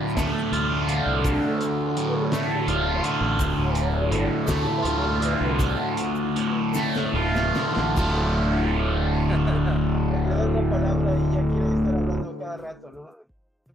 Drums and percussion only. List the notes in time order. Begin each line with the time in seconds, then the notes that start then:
0.17 kick, snare, closed hi-hat, shaker
0.53 closed hi-hat
0.89 closed hi-hat
1.24 kick, closed hi-hat, shaker
1.61 closed hi-hat, shaker
1.97 closed hi-hat
2.32 snare, closed hi-hat, shaker
2.68 closed hi-hat
3.04 closed hi-hat
3.39 kick, closed hi-hat, shaker
3.75 closed hi-hat, shaker
4.12 closed hi-hat
4.47 kick, snare, closed hi-hat, shaker
4.85 closed hi-hat
5.22 closed hi-hat
5.59 kick, closed hi-hat, shaker
5.97 closed hi-hat
6.15 shaker
6.36 closed hi-hat
6.74 snare, shaker
6.94 snare, shaker
7.35 snare, shaker
7.55 snare, shaker
7.76 snare
7.97 kick, crash, shaker